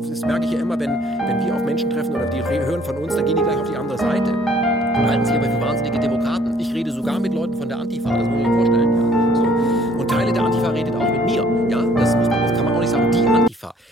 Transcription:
Already playing: A#2 F3 A#3 D4 A#4
0.23 D#2 D#5
0.87 F5
1.19 G3 A#3 D#4 G5
1.51 A#4
2.15 F2 D5
2.46 C5
3.08 F3 G#3 G#4 A#4
3.37 G#4
3.99 D#2 G3 A#3 D#4 D#5
4.47 G5
4.63 F5
4.94 A#1 G#3 A#3 D4 G5
5.27 F5
5.61 D5
5.92 D#2 D#5
7.03 G3 A#3 D#4
8.05 A#1
8.10 F4 F5
8.29 F3
8.45 A#3 A#4 A#5
8.64 F3
8.81 D4
8.97 F3
9.12 A#3 A4 A5
9.30 F3
9.44 A#3 A#4 A#5
9.61 C4
9.78 A#3
9.94 F3
10.09 A#1 C5 C6
10.26 F3
10.39 A3 A4 A5
10.55 F3
10.71 D#4
10.87 F3
11.00 A3 F4 F5
11.18 F3
11.33 A3
11.49 A#3
11.65 A3
11.82 F3
11.95 A#1 D4 D5
12.16 F3
12.31 A#3 G4 G5
12.49 F3
12.66 D4
12.82 F3
12.95 A#3 F4 F5
13.12 F3
13.27 A#3 A4 A5
13.43 C4

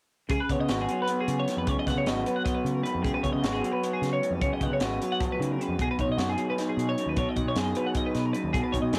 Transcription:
0.29 C#2 C#3 G#4, kick, closed hi-hat
0.40 B4
0.49 C#3 B3 C#5, kick, closed hi-hat
0.59 C#3 D#5
0.69 G#1 F#4, snare, closed hi-hat
0.81 G#4
0.89 F#3, closed hi-hat
1.02 B4
1.08 B3, closed hi-hat
1.20 G#4
1.28 C#3, closed hi-hat
1.39 C#5
1.48 G#2, snare, closed hi-hat
1.57 F2 B4
1.66 C#2 C#3 C#5, kick, closed hi-hat
1.79 D#5
1.87 C#3 B3 F#5, kick, snare, closed hi-hat
1.95 C#3 C#5
2.05 G#1 F#4 D#5, snare, closed hi-hat
2.26 F#3 B4, closed hi-hat
2.36 F#5
2.44 B3 D#5, kick, closed hi-hat
2.54 B4
2.64 C#3, closed hi-hat
2.74 A#4
2.82 G#2 B4, closed hi-hat
2.95 F2
3.02 C#2 C#3 G#4, kick, closed hi-hat
3.14 B4
3.23 C#3 B3 C#5, kick, closed hi-hat
3.33 C#3 D#5
3.43 G#1 F#4, snare, closed hi-hat
3.52 G#4
3.61 F#3, closed hi-hat
3.72 B4
3.82 B3, closed hi-hat
3.93 G#4
4.02 C#3, snare, closed hi-hat
4.13 C#5
4.22 G#2, closed hi-hat
4.30 F2 B4
4.41 C#2 C#3 C#5, kick, closed hi-hat
4.53 D#5
4.61 C#3 B3 F#5, kick, closed hi-hat
4.71 C#3 C#5
4.80 G#1 F#4 D#5, snare, closed hi-hat
5.01 F#3 B4, closed hi-hat
5.12 F#5
5.20 F3 D#5, kick, closed hi-hat
5.32 B4
5.39 C#3 D#3, closed hi-hat
5.52 A#4
5.58 C#3 B4, closed hi-hat
5.68 F2
5.79 B1 B2 G#4, kick, closed hi-hat
5.91 B4
5.98 B2 D#4 C#5, kick, closed hi-hat
6.09 B2 D#5
6.17 F#2 F#4, snare, closed hi-hat
6.29 G#4
6.37 F#3, closed hi-hat
6.50 B4
6.58 D#4, snare, closed hi-hat
6.69 G#4
6.77 B2, closed hi-hat
6.89 C#5
6.98 F#2, closed hi-hat
7.06 D#2 B4
7.16 B1 B2 C#5, kick, closed hi-hat
7.29 D#5
7.36 B2 D#4 F#5, kick, closed hi-hat
7.46 B2 C#5
7.55 F#2 G#4 D#5, snare, closed hi-hat
7.75 F#3 B4, closed hi-hat
7.86 F#5
7.95 D#4 D#5, kick, closed hi-hat
8.06 B4
8.15 B2, snare, closed hi-hat
8.26 A#4
8.33 F#2 B4, closed hi-hat
8.44 D#2
8.53 B1 B2 G#4, kick, closed hi-hat
8.64 B4
8.72 B2 D#4 C#5, kick, closed hi-hat
8.82 B2 D#5
8.92 F#2 G#4, snare, closed hi-hat

